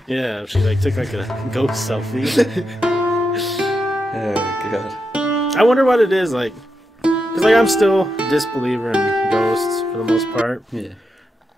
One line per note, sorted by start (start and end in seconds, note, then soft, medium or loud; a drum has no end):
0.54 3.67 A2 soft
0.54 darbuka dum medium
1.11 darbuka ka soft
1.30 darbuka tek soft
1.49 darbuka ka soft
1.69 darbuka tek medium
1.87 darbuka ka soft
2.82 4.17 F4 medium
2.82 darbuka tek medium
3.21 darbuka ka soft
3.59 4.84 G4 medium
4.36 5.53 A4 medium
5.15 6.64 D4 medium
7.04 8.43 E4 medium
7.42 8.68 G4 medium
8.19 9.36 A4 medium
8.94 10.19 G4 medium
9.31 10.14 F4 medium
10.08 10.41 E4 medium
10.38 10.41 F4 medium